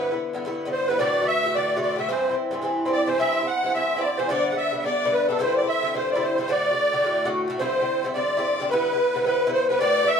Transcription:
Already playing: G2 D3 B3 A4 B4 D5
0.11 D3 B3 E4
0.33 G2 D3 B3 E4
0.45 G2 D3 B3 E4
0.65 G2 D3 B3 E4
0.72 C5
0.87 G2 D3 B3 E4 B4
0.99 A2 D3 A3 F#4 D5
1.21 D3 A3 F#4
1.25 E5
1.43 A2 D3 A3 F#4
1.54 A2 D3 A3 F#4 D5
1.76 A2 D3 A3 F#4
1.81 D5
1.96 A2 D3 A3 F#4 E5
2.08 G2 E3 C4 E4 C5
2.29 E3 C4 E4
2.51 G2 E3 C4 E4
2.62 G2 E3 C4 E4
2.85 G2 E3 C4 E4
2.91 D5
3.05 G2 E3 C4 E4 C5 D5
3.09 C5
3.18 G2 E3 C4 E4 E5
3.40 E3 C4 E4
3.47 F#5
3.63 G2 E3 C4 E4
3.74 G2 E3 C4 E4 E5
3.91 E5
3.96 G2 E3 C4 E4
4.01 D5
4.17 G2 E3 C4 E4 C5
4.28 G2 D3 B3 D4 D5
4.33 D5
4.50 D3 B3 D4 F#5
4.57 E5
4.71 G2 D3 B3 D4
4.78 E5
4.83 G2 D3 B3 D4 D5
5.05 G2 D3 B3 D4
5.12 B4
5.28 G2 D3 B3 D4 A4
5.39 G2 D3 C4 E4 C5
5.56 D5
5.62 D3 C4 E4
5.67 E5
5.82 G2 D3 C4 E4
5.94 G2 D3 C4 E4 C5
6.11 D5
6.15 G2 D3 C4 E4
6.23 C5
6.37 G2 D3 C4 E4 C5
6.46 A2 D3 A3 F#4 D5 E5
6.51 D5
6.71 D3 A3 F#4
6.92 A2 D3 A3 F#4
7.03 A2 D3 A3 F#4
7.25 A2 D3 A3 F#4
7.48 A2 D3 A3 F#4
7.59 G2 D3 C4 E4 C5
7.80 D3 C4 E4
8.03 G2 D3 C4 E4
8.14 G2 D3 C4 E4 D5
8.37 G2 D3 C4 E4
8.60 G2 D3 C4 E4
8.70 G2 D3 B3 E4 B4
8.93 D3 B3 E4
9.14 G2 D3 B3 E4 C5
9.24 G2 D3 B3 E4 B4
9.47 G2 D3 B3 E4
9.52 C5
9.68 G2 D3 B3 E4 B4
9.79 A2 D3 A3 F#4 D5
9.95 D5
10.02 D3 A3 F#4
10.07 E5

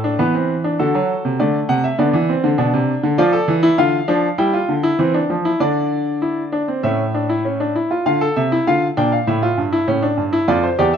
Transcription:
Already playing: A2 A4
0.04 D4
0.19 E3 B3 B4
0.34 C4
0.64 D4
0.79 D3 F#4 A4
0.94 F#3
1.25 C3
1.39 D3 A3 D5
1.69 C3 F#5
1.84 E5
1.99 D3 B3 D5
2.13 E3
2.29 C4
2.44 D3
2.58 B2 D4
2.73 C3
3.03 D3
3.18 F3 F4 D5
3.33 A4
3.48 E3
3.63 E4
3.78 D3 F4 F5
4.08 F3 D4
4.38 G3 E4 G5
4.53 F4
4.69 D3
4.83 E4
4.99 E3 C4
5.14 D4
5.30 F3
5.45 E4
5.60 D3 D4 D5
6.22 E4
6.52 D4
6.68 C4
6.83 A2 C#4 E5
7.14 D4
7.29 E4
7.45 C#4
7.60 D4
7.75 E4
7.91 F4
8.06 D3 F4 F5
8.21 A4
8.36 C3 E5
8.52 E4
8.67 D3 F4 F5
8.97 A#2 D4 G5
9.12 F5
9.27 A2 E4 E5
9.43 F4
9.57 G2
9.72 E4
9.88 A2 C#4
10.02 D4
10.17 G2
10.33 E4
10.48 F2 F4 D5
10.63 C5
10.79 E2 G4 D5
10.94 E5

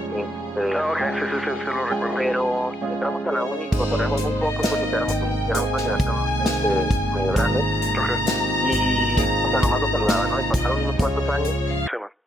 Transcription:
Already playing: F1 F2 G#3 C#4 F4 G#4 C#5
0.14 G#4
0.99 G#3 C#4 F4 G5
1.90 G#3 C#4 F4 G5
2.81 G#3 C#4 F4 G#4 F5
3.04 G#5
3.29 C#5
3.71 G#1 G#2 C3 D#3 G#3 A#3 C4 D#4 G#4 C5, kick, crash
4.17 closed hi-hat
4.42 D#5
4.63 A#3 C4 D#4 A#4, snare, closed hi-hat
5.08 G#1 G5, closed hi-hat
5.54 A#3 C4 D#4 G#4 G#5, closed hi-hat
5.77 snare
6.00 C2, kick, closed hi-hat
6.44 A#3 C4 D#4 G#4, snare, closed hi-hat
6.91 G1, kick, closed hi-hat
7.36 G#1 G#2 A#3 C4 D#4 F4 G#4 A#5, kick, closed hi-hat
7.82 closed hi-hat
8.26 A#3 C4 D#4 G4, snare, closed hi-hat
8.72 G#1, closed hi-hat
9.17 A#3 C4 D#4 G#4, kick, closed hi-hat
9.63 G#1, kick, closed hi-hat
10.08 A#3 C4 D#4 F4, snare, closed hi-hat
10.54 C2 D#5, kick, closed hi-hat
10.98 C#2 G#2 C#3 F3 G#3 C#4 F4 G#4 C#5, kick, closed hi-hat
11.45 closed hi-hat
11.71 F5

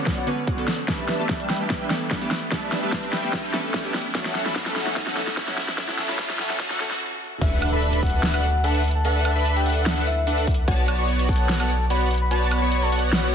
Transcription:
Already playing: B3 F#4 C#5 D5 F#5, riser
0.06 kick, snare, closed hi-hat
0.17 B3 F#4 C#5 D5 F#5
0.26 D3 B3 C#4 B4, closed hi-hat
0.47 B3 F#4 C#5 D5 F#5, kick, closed hi-hat
0.57 D3 B3 C#4 A4, closed hi-hat
0.68 snare, closed hi-hat
0.71 closed hi-hat
0.75 closed hi-hat
0.88 E3 G3 A3 B3 D4 G4 B4 E5 A5, kick, snare, closed hi-hat
1.09 snare, closed hi-hat
1.18 E3 G3 A3 B3 D4 G4 B4 E5 A5
1.29 kick, snare, closed hi-hat
1.40 closed hi-hat
1.50 G3 D4 B4 E5 G5, snare, closed hi-hat
1.53 closed hi-hat
1.56 E3 A3, closed hi-hat
1.60 B3 G4
1.70 kick, snare, closed hi-hat
1.81 G3 D4 B4 E5 G5
1.90 E3 A3 B3 A4, snare, closed hi-hat
2.11 G3 D4 B4 E5 G5, kick, snare, closed hi-hat
2.20 E3 A3 B3 G4, closed hi-hat
2.31 snare, closed hi-hat
2.35 closed hi-hat
2.38 closed hi-hat
2.51 E3 G3 A3 B3 D4 G4 B4 E5 A5, kick, snare, closed hi-hat
2.72 snare, closed hi-hat
2.82 E3 G3 A3 B3 D4 G4 B4 E5 A5
2.92 kick, snare, closed hi-hat
3.03 closed hi-hat
3.13 G3 D4 B4 E5 G5, snare, closed hi-hat
3.16 closed hi-hat
3.20 E3 A3 B3, closed hi-hat
3.24 G4
3.33 kick, snare, closed hi-hat
3.44 G3 D4 B4 E5 G5
3.52 E3 A3 B3 A4, snare, closed hi-hat
3.74 G3 D4 B4 E5 G5, kick, snare, closed hi-hat
3.83 E3 A3 B3 G4, closed hi-hat
3.94 snare, closed hi-hat
3.98 closed hi-hat
4.01 closed hi-hat
4.14 E3 F#3 A3 C#4 F#4 A4 E5 F#5, kick, snare, closed hi-hat
4.25 snare
4.35 snare, closed hi-hat
4.45 E3 F#3 A3 C#4 F#4 A4 E5 B5, snare
4.56 kick, snare, closed hi-hat
4.66 snare, closed hi-hat
4.76 F#3 C#4 A4 E5 F#5, snare, closed hi-hat
4.80 closed hi-hat
4.83 E3 A3, snare, closed hi-hat
4.87 C#4 F#4
4.96 kick, snare, closed hi-hat
5.07 F#3 C#4 A4 E5 F#5, snare
5.16 E3 A3 C#4 A4, snare, closed hi-hat
5.27 snare
5.37 F#3 C#4 A4 E5 F#5, kick, snare, closed hi-hat
5.47 E3 A3 C#4 F#4, snare, closed hi-hat
5.58 snare, closed hi-hat
5.61 closed hi-hat
5.65 snare, closed hi-hat
5.77 E3 F#3 A3 C#4 F#4 A4 E5 F#5, kick, snare, closed hi-hat
5.89 snare
5.99 snare, closed hi-hat
6.08 E3 F#3 A3 C#4 F#4 A4 E5 B5, snare
6.19 kick, snare, closed hi-hat
6.30 snare, closed hi-hat
6.39 F#3 C#4 A4 E5 F#5, snare, closed hi-hat
6.43 closed hi-hat
6.46 E3 A3, snare, closed hi-hat
6.50 C#4 F#4
6.60 kick, snare, closed hi-hat
6.70 F#3 C#4 A4 E5 F#5, snare
6.79 E3 A3 C#4 A4, snare, closed hi-hat
6.91 snare
7.41 D2 D4 A4 B4 E5 F#5, kick, closed hi-hat, crash, impact
7.62 closed hi-hat, high woodblock
7.72 D4 A4 B4 E5 B5
7.82 closed hi-hat
7.93 closed hi-hat
8.03 D4 A4 B4 E5 F#5, kick, closed hi-hat
8.06 closed hi-hat
8.10 closed hi-hat
8.23 snare, closed hi-hat
8.34 D4 A4 B4 E5 F#5, high woodblock
8.44 closed hi-hat
8.64 D4 A4 B4 E5 F#5 A5, closed hi-hat
8.75 closed hi-hat
8.84 closed hi-hat
8.88 closed hi-hat
8.91 A5, closed hi-hat
9.05 D4 A4 B4 E5 F#5, closed hi-hat
9.25 A5, closed hi-hat, high woodblock
9.36 D4 A4 B4 E5 B5
9.46 closed hi-hat
9.56 G5, closed hi-hat
9.66 D4 A4 B4 E5 F#5, closed hi-hat
9.69 closed hi-hat
9.73 closed hi-hat
9.86 snare, closed hi-hat
9.97 D4 A4 B4 E5 F#5
10.07 E5, closed hi-hat
10.27 D4 A4 B4 E5 F#5, closed hi-hat
10.38 closed hi-hat
10.47 kick, closed hi-hat
10.51 closed hi-hat
10.54 closed hi-hat
10.68 B1 B3 F#4 C#5 D5 F#5 A5, kick, closed hi-hat
10.88 closed hi-hat, high woodblock
10.99 B3 F#4 C#5 D5 C#6
11.09 closed hi-hat
11.19 closed hi-hat
11.29 B3 F#4 C#5 D5 F#5 A5, kick, closed hi-hat
11.32 closed hi-hat
11.36 closed hi-hat
11.49 snare, closed hi-hat
11.60 B3 F#4 C#5 D5 F#5 A5, high woodblock
11.70 closed hi-hat
11.90 B3 F#4 C#5 D5 F#5 B5, closed hi-hat
12.01 closed hi-hat
12.11 closed hi-hat
12.14 closed hi-hat
12.17 B5, closed hi-hat
12.31 B3 F#4 C#5 D5 A5, closed hi-hat
12.51 B5, closed hi-hat, high woodblock
12.62 B3 F#4 C#5 D5 C#6
12.72 closed hi-hat
12.82 A5, closed hi-hat
12.92 B3 F#4 C#5 D5 F#5, closed hi-hat
12.96 closed hi-hat
12.99 closed hi-hat
13.13 snare, closed hi-hat
13.23 B3 F#4 C#5 D5 F#5

